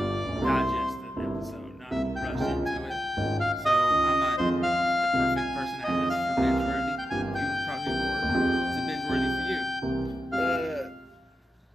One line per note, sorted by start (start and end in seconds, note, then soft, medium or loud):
0.00 0.14 G1 medium
0.00 0.14 G2 medium
0.00 0.14 D3 soft
0.00 0.14 G3 soft
0.00 0.14 B3 soft
0.00 0.14 F4 soft
0.00 0.44 D5 medium
0.25 0.30 A1 soft
0.29 0.35 A#1 medium
0.36 0.42 B1 medium
0.42 0.63 C2 medium
0.42 0.63 C3 medium
0.42 0.63 G3 medium
0.42 0.63 A#3 medium
0.42 0.63 E4 medium
0.42 0.89 C5 medium
1.16 1.37 G1 medium
1.16 1.37 G2 soft
1.16 1.37 C3 soft
1.16 1.37 G3 soft
1.16 1.37 A#3 soft
1.16 1.37 E4 medium
1.91 2.12 C2 soft
1.91 2.12 C3 medium
1.91 2.12 G3 soft
1.91 2.12 A#3 soft
1.91 2.12 E4 soft
1.91 2.02 E5 medium
2.16 2.27 G5 medium
2.22 2.28 A#1 soft
2.29 2.35 B1 medium
2.35 2.41 C2 medium
2.40 2.62 C#2 medium
2.40 2.62 C#3 medium
2.40 2.62 D#3 medium
2.40 2.61 G#3 medium
2.40 2.62 C#4 soft
2.40 2.62 F4 medium
2.40 2.52 G5 medium
2.66 2.77 G#5 medium
2.90 3.37 G5 medium
3.17 3.38 G#1 medium
3.17 3.38 G#2 soft
3.17 3.37 D#3 soft
3.17 3.37 G#3 soft
3.17 3.38 C#4 soft
3.17 3.38 F4 soft
3.40 3.52 F5 medium
3.65 4.36 D#5 loud
3.90 4.11 C#2 medium
3.90 4.11 C#3 medium
3.90 4.11 D#3 soft
3.90 4.11 G#3 soft
3.90 4.11 C#4 soft
3.90 4.11 F4 soft
4.38 4.61 F2 medium
4.38 4.61 D#3 medium
4.38 4.61 F3 medium
4.38 4.61 G#3 medium
4.38 4.61 C4 soft
4.38 4.61 F4 medium
4.38 4.49 C5 medium
4.63 5.34 F5 medium
5.13 5.35 C2 medium
5.13 5.35 C3 medium
5.13 5.35 D#3 soft
5.13 5.35 G#3 soft
5.13 5.35 C4 soft
5.13 5.35 F4 soft
5.37 5.84 G#5 medium
5.84 6.09 F3 medium
5.84 6.09 D#5 medium
5.88 6.09 F2 medium
5.88 6.09 D#3 soft
5.88 6.09 G#3 soft
5.88 6.09 C4 soft
5.88 6.09 F4 soft
6.10 6.58 F5 medium
6.37 6.58 C2 medium
6.37 6.58 C3 medium
6.37 6.58 E3 medium
6.37 6.58 A#3 medium
6.37 6.58 C4 medium
6.37 6.58 G4 medium
6.59 6.95 F5 medium
6.98 7.04 G5 medium
7.10 7.32 G1 medium
7.10 7.32 G2 medium
7.10 7.32 E3 soft
7.10 7.32 A#3 soft
7.10 7.32 C4 soft
7.10 7.32 G4 medium
7.10 7.21 G#5 medium
7.35 9.79 G5 loud
7.86 8.07 C2 soft
7.86 8.07 C3 medium
7.86 8.06 E3 soft
7.86 8.07 A#3 soft
7.86 8.07 C4 soft
7.86 8.07 G4 soft
8.16 8.23 D2 medium
8.22 8.29 D#2 medium
8.29 8.35 E2 medium
8.34 8.55 F2 medium
8.34 8.55 F3 medium
8.34 8.55 G#3 medium
8.34 8.55 C4 medium
8.34 8.55 G4 medium
9.09 9.30 C2 soft
9.09 9.30 C3 soft
9.09 9.30 F3 soft
9.09 9.30 G#3 soft
9.09 9.30 C4 soft
9.09 9.30 G4 medium
9.82 10.04 C2 soft
9.82 10.04 C3 soft
9.82 10.04 E3 soft
9.82 10.04 A#3 soft
9.82 10.04 C4 soft
9.82 10.04 G4 soft
10.32 10.54 F2 soft
10.32 10.54 G#3 soft
10.32 10.53 F4 soft
10.32 10.54 G4 soft
10.32 10.56 F5 medium